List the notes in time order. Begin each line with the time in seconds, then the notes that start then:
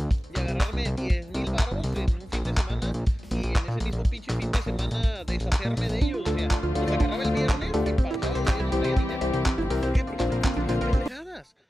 0.11 kick, closed hi-hat
0.24 closed hi-hat
0.36 C2, clap, closed hi-hat
0.48 C2, closed hi-hat
0.60 kick, clap, closed hi-hat
0.73 C2, closed hi-hat
0.85 C2, closed hi-hat
0.97 C2, closed hi-hat
1.10 kick, closed hi-hat
1.22 closed hi-hat
1.34 C2, closed hi-hat
1.47 C2, closed hi-hat
1.59 kick, clap, closed hi-hat
1.71 G1, closed hi-hat
1.84 C2, closed hi-hat
1.96 C2, closed hi-hat
2.08 kick, closed hi-hat
2.20 closed hi-hat
2.33 A#1, clap, closed hi-hat
2.45 A#1, closed hi-hat
2.57 kick, clap, closed hi-hat
2.70 A#1, closed hi-hat
2.82 A#1, closed hi-hat
2.94 A#1, closed hi-hat
3.07 kick, closed hi-hat
3.19 closed hi-hat
3.31 A#1, closed hi-hat
3.43 A#1, closed hi-hat
3.55 kick, clap, closed hi-hat
3.68 A#2, closed hi-hat
3.80 A#1, closed hi-hat
3.93 A#1, closed hi-hat
4.05 kick, closed hi-hat
4.17 closed hi-hat
4.29 A#1, clap, closed hi-hat
4.42 A#1, closed hi-hat
4.54 kick, clap, closed hi-hat
4.66 A#1, closed hi-hat
4.79 A#1, closed hi-hat
4.91 A#1, closed hi-hat
5.03 kick, closed hi-hat
5.16 closed hi-hat
5.28 A#1, closed hi-hat
5.40 A#1, closed hi-hat
5.52 kick, clap, closed hi-hat
5.65 A#2, closed hi-hat
5.77 A#1, closed hi-hat
5.89 A#1, closed hi-hat
6.01 D3 F3 A3 D4 F4, kick, closed hi-hat
6.14 F4, closed hi-hat
6.26 D2 A3 D4 F4 A4, clap, closed hi-hat
6.38 D2 D5, closed hi-hat
6.51 D4, kick, clap, closed hi-hat
6.63 D2 F4, closed hi-hat
6.75 D2 A3 D4 F4 A4, closed hi-hat
6.88 D2 D5, closed hi-hat
7.00 D4, kick, closed hi-hat
7.12 F4, closed hi-hat
7.24 D2 A3 D4 F4 A4, closed hi-hat
7.37 D2 D5, closed hi-hat
7.49 D4, kick, clap, closed hi-hat
7.61 D1 F4, closed hi-hat
7.74 D2 A3 D4 F4 G4 A4, closed hi-hat
7.86 D2 D5, closed hi-hat
7.98 E3 G3 C4 G4, kick, closed hi-hat
8.11 E4, closed hi-hat
8.23 C2 C4 E4 G4 C5, clap, closed hi-hat
8.35 C2 C5, closed hi-hat
8.47 C4, kick, clap, closed hi-hat
8.60 C2 E4, closed hi-hat
8.72 C2 C4 E4 G4 C5, closed hi-hat
8.84 C2 C5, closed hi-hat
8.97 C4, kick, closed hi-hat
9.09 E4, closed hi-hat
9.21 C2 C4 E4 G4 C5, closed hi-hat
9.34 C2 C5, closed hi-hat
9.46 C4, kick, clap, closed hi-hat
9.58 G1 E4, closed hi-hat
9.70 C2 C4 E4 G4 A#4, closed hi-hat
9.83 C2 C5, closed hi-hat
9.95 D3 A#3 C4 F4, kick, closed hi-hat
10.07 D4, closed hi-hat
10.19 A#1 D4 F4 A#4 C5, clap, closed hi-hat
10.32 A#1 A#4, closed hi-hat
10.44 C4, kick, clap, closed hi-hat
10.56 A#1 D4, closed hi-hat
10.69 A#1 D4 F4 A#4 C5, closed hi-hat
10.81 A#1 A#4, closed hi-hat
10.93 C4, kick, closed hi-hat